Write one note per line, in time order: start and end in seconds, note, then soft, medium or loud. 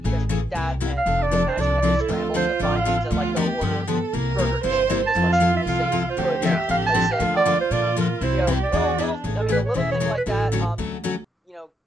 0.04 0.45 A1 medium
0.04 0.22 C#3 medium
0.04 0.22 E3 medium
0.04 0.22 A3 medium
0.04 0.23 C#4 medium
0.04 0.23 G#4 medium
0.29 0.39 C#3 medium
0.29 0.39 E3 medium
0.29 0.39 A3 medium
0.29 0.40 C#4 medium
0.29 0.40 G#4 medium
0.55 0.96 C2 medium
0.55 0.73 C3 medium
0.55 0.73 G3 medium
0.55 0.73 A#3 medium
0.55 0.73 E4 medium
0.55 0.74 G4 medium
0.80 0.90 C3 medium
0.80 0.91 G3 medium
0.80 0.91 A#3 medium
0.80 0.91 E4 medium
0.80 0.91 G4 medium
0.97 1.24 F5 medium
1.06 1.47 F1 medium
1.06 1.24 F3 soft
1.06 1.24 C4 medium
1.06 1.84 D4 medium
1.06 1.24 D4 medium
1.06 1.25 A4 medium
1.22 1.50 D5 loud
1.31 1.41 F3 medium
1.31 1.42 C4 medium
1.31 1.42 D4 medium
1.31 1.42 A4 medium
1.49 1.62 C5 medium
1.57 1.98 C2 medium
1.57 1.75 F3 medium
1.57 1.75 C4 medium
1.57 1.76 D4 medium
1.57 1.76 A4 medium
1.57 2.02 D5 loud
1.82 1.93 F3 medium
1.82 1.93 C4 medium
1.82 1.93 D4 medium
1.82 2.10 E4 medium
1.82 1.93 A4 medium
2.01 2.36 A4 medium
2.08 2.49 D2 medium
2.08 2.26 D3 medium
2.08 2.26 F3 medium
2.08 2.27 C4 medium
2.08 2.27 D4 medium
2.08 3.11 F4 medium
2.08 2.27 A4 medium
2.34 2.44 D3 medium
2.34 2.44 F3 medium
2.34 2.44 C4 medium
2.34 2.44 D4 medium
2.34 2.45 A4 medium
2.34 2.59 C5 medium
2.59 3.01 A1 medium
2.59 2.77 D3 medium
2.59 2.78 F3 medium
2.59 2.78 C4 medium
2.59 2.78 D4 medium
2.59 2.78 A4 medium
2.59 2.78 D5 medium
2.76 3.00 F5 medium
2.85 2.95 D3 medium
2.85 2.95 F3 medium
2.85 2.95 C4 medium
2.85 2.96 D4 medium
2.85 2.96 A4 medium
3.10 3.51 D2 loud
3.10 3.28 D3 medium
3.10 3.29 F3 medium
3.10 3.29 B3 medium
3.10 3.29 D4 medium
3.10 3.38 F4 medium
3.10 3.29 G4 medium
3.36 3.46 D3 medium
3.36 3.46 F3 medium
3.36 3.46 B3 medium
3.36 3.46 D4 loud
3.36 3.89 G4 medium
3.36 3.46 G4 loud
3.61 4.02 G2 medium
3.61 3.79 D3 medium
3.61 3.79 F3 medium
3.61 3.80 B3 medium
3.61 3.80 D4 medium
3.61 3.80 G4 medium
3.87 3.97 D3 medium
3.87 3.97 F3 medium
3.87 3.98 B3 medium
3.87 3.98 D4 medium
3.87 3.98 G4 medium
3.87 4.14 A4 medium
4.13 4.54 C2 medium
4.13 4.31 C3 medium
4.13 4.31 G3 medium
4.13 4.31 A#3 medium
4.13 4.31 E4 medium
4.13 4.32 G4 medium
4.13 4.63 A#4 medium
4.38 4.48 C3 medium
4.38 4.48 G3 medium
4.38 4.49 A#3 medium
4.38 4.49 E4 medium
4.38 4.49 G4 medium
4.63 5.05 G1 medium
4.63 4.81 C3 medium
4.63 4.82 G3 medium
4.63 4.82 A#3 medium
4.63 4.82 E4 medium
4.63 4.82 G4 medium
4.63 5.00 C5 loud
4.90 4.99 C3 medium
4.90 5.00 G3 medium
4.90 5.00 A#3 medium
4.90 5.00 E4 medium
4.90 5.00 G4 medium
5.07 5.29 A5 loud
5.15 5.56 F2 medium
5.15 5.33 F3 medium
5.15 5.33 C4 medium
5.15 5.33 E4 medium
5.15 6.19 F4 loud
5.15 5.34 A4 medium
5.32 5.55 F5 loud
5.40 5.50 F3 medium
5.40 5.51 C4 medium
5.40 5.51 E4 medium
5.40 5.51 A4 medium
5.57 5.61 E5 medium
5.65 6.07 C2 medium
5.65 5.84 F3 medium
5.65 5.85 C4 medium
5.65 5.85 E4 medium
5.65 5.85 A4 medium
5.65 6.11 F5 medium
5.92 6.02 F3 medium
5.92 6.02 C4 medium
5.92 6.02 E4 medium
5.92 6.02 A4 medium
6.09 6.45 C5 medium
6.17 6.58 D2 medium
6.17 6.35 D3 medium
6.17 6.35 F3 medium
6.17 6.35 C4 medium
6.17 6.35 D4 medium
6.17 7.22 G4 medium
6.17 6.35 A4 medium
6.42 6.52 D3 medium
6.42 6.53 F3 medium
6.42 6.53 C4 medium
6.42 6.53 D4 medium
6.42 6.53 A4 medium
6.42 6.68 E5 medium
6.69 7.10 A1 medium
6.69 6.86 D3 medium
6.69 6.87 F3 medium
6.69 6.87 C4 medium
6.69 6.87 D4 medium
6.69 6.87 A4 medium
6.69 6.76 F5 medium
6.86 7.14 A5 medium
6.94 7.04 D3 medium
6.94 7.04 F3 medium
6.94 7.04 C4 medium
6.94 7.04 D4 medium
6.94 7.05 A4 medium
7.12 7.36 F5 medium
7.19 7.60 D2 medium
7.19 7.38 D3 medium
7.19 7.38 F3 medium
7.19 7.38 A#3 medium
7.19 7.38 D4 medium
7.19 8.24 F4 medium
7.19 7.38 A4 medium
7.37 7.59 D5 loud
7.46 7.55 D3 medium
7.46 7.55 F3 medium
7.46 7.56 A#3 medium
7.46 7.56 D4 loud
7.46 7.56 A4 loud
7.61 7.74 C5 medium
7.71 8.12 A#2 medium
7.71 7.89 D3 medium
7.71 7.89 F3 medium
7.71 7.89 A#3 medium
7.71 7.89 D4 medium
7.71 7.89 A4 medium
7.71 7.97 D5 medium
7.96 8.06 D3 medium
7.96 8.06 F3 medium
7.96 8.07 A#3 medium
7.96 8.07 D4 medium
7.96 8.07 A4 medium
7.96 8.25 A#4 medium
8.21 8.62 C2 medium
8.21 8.39 C3 medium
8.21 8.40 G3 medium
8.21 8.40 C4 medium
8.21 8.40 E4 medium
8.21 8.49 E4 medium
8.21 8.40 G4 medium
8.21 8.48 C5 medium
8.47 8.57 C3 medium
8.47 8.57 G3 medium
8.47 8.57 C4 medium
8.47 8.58 E4 medium
8.47 8.73 G4 medium
8.47 8.58 G4 medium
8.63 9.10 D5 medium
8.72 9.14 E2 medium
8.72 8.91 E3 medium
8.72 8.91 B3 medium
8.72 8.91 D4 medium
8.72 9.00 F#4 medium
8.72 8.91 G#4 medium
8.98 9.08 E3 medium
8.98 9.09 B3 medium
8.98 9.09 D4 medium
8.98 9.13 E4 medium
8.98 9.09 G#4 medium
9.12 9.24 D4 medium
9.24 9.65 A1 medium
9.24 9.42 C#3 soft
9.24 9.42 E3 medium
9.24 9.42 A3 medium
9.24 9.42 C#4 medium
9.24 9.42 G#4 medium
9.40 9.50 A4 medium
9.48 9.59 C#3 medium
9.48 9.59 E3 medium
9.48 9.59 A3 medium
9.48 9.60 C#4 medium
9.48 9.60 G#4 medium
9.48 9.58 B4 medium
9.66 9.79 C#5 medium
9.74 10.16 E1 medium
9.74 9.93 C#3 medium
9.74 9.93 E3 medium
9.74 9.93 A3 medium
9.74 9.93 C#4 medium
9.74 9.93 G#4 medium
9.74 9.91 E5 medium
9.92 10.14 C#5 medium
10.00 10.11 C#3 medium
10.00 10.11 E3 medium
10.00 10.11 A3 medium
10.00 10.11 C#4 medium
10.00 10.11 G#4 medium
10.18 10.22 B4 medium
10.26 10.68 A1 loud
10.26 10.44 D3 medium
10.26 10.45 F#3 medium
10.26 10.45 A3 medium
10.26 10.45 C#4 medium
10.26 10.45 F#4 medium
10.26 10.65 A4 medium
10.52 10.62 D3 medium
10.52 10.62 F#3 medium
10.52 10.63 A3 medium
10.52 10.63 C#4 medium
10.52 10.63 F#4 medium
10.78 11.19 D2 medium
10.78 10.96 D3 medium
10.78 10.96 F#3 medium
10.78 10.96 A3 medium
10.78 10.97 C#4 medium
10.78 10.97 F#4 medium
11.04 11.14 D3 medium
11.04 11.14 F#3 medium
11.04 11.14 A3 medium
11.04 11.14 C#4 medium
11.04 11.14 F#4 medium